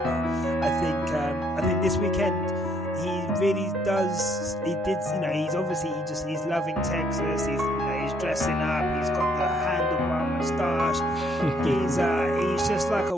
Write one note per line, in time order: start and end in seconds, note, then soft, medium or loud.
0.04 1.57 E2 medium
0.04 0.36 E5 medium
0.23 0.55 E4 medium
0.43 0.74 C#5 medium
0.62 0.94 G#5 medium
0.82 1.13 C#5 medium
1.02 1.33 E4 soft
1.22 1.53 C#5 soft
1.42 1.61 G#5 soft
1.62 3.25 F#2 medium
1.62 1.93 E5 medium
1.82 2.14 E4 soft
2.02 2.34 C#5 soft
2.22 2.55 A5 medium
2.43 2.76 C#5 soft
2.64 2.98 E4 soft
2.85 3.19 C#5 soft
3.07 3.28 A5 soft
3.29 5.01 G#2 soft
3.29 3.64 D#5 soft
3.52 3.87 D#4 soft
3.74 4.09 C5 soft
3.96 4.31 G#5 medium
4.19 4.53 C5 soft
4.40 4.61 D#4 soft
4.62 4.96 D#4 soft
4.62 4.96 C5 soft
4.84 5.18 G#5 soft
5.06 5.39 D#3 soft
5.06 5.39 D#5 soft
5.26 5.60 D#4 soft
5.48 5.82 C5 soft
5.70 6.03 G#5 soft
5.91 6.25 C5 soft
6.13 6.33 D#4 soft
6.34 6.68 D#4 soft
6.34 6.68 C5 soft
6.55 6.76 G#5 soft
6.76 8.37 C#2 medium
6.97 7.30 E4 medium
7.18 7.51 G#4 medium
7.38 7.71 E5 medium
7.59 7.92 C#6 medium
7.79 8.12 G#5 medium
8.00 8.33 E5 medium
8.20 8.40 C#5 medium
8.40 9.95 D#2 medium
8.61 8.93 D#4 soft
8.80 9.12 F#4 medium
9.01 9.32 D#5 medium
9.20 9.52 C6 medium
9.40 9.71 F#5 medium
9.60 9.91 D#5 medium
9.79 9.99 C5 medium
9.99 11.54 E2 medium
10.19 10.51 C#4 medium
10.40 10.71 G#4 medium
10.60 10.92 C#5 medium
10.80 11.11 C#6 medium
11.00 11.31 G#5 medium
11.20 11.51 C#5 medium
11.40 11.71 G#4 medium
11.59 13.10 E2 medium
11.79 12.10 C#4 medium
11.99 12.30 G#4 medium
12.18 12.50 C#5 medium
12.38 12.70 C#6 medium
12.58 12.89 G#5 medium
12.76 13.09 C#5 medium
12.97 13.10 G#4 medium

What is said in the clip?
But I think um, I think this weekend he really does he did you know he's obviously he just he's loving texas he's you know he's dressing up he's got the handlebar moustache he's uh he's just like a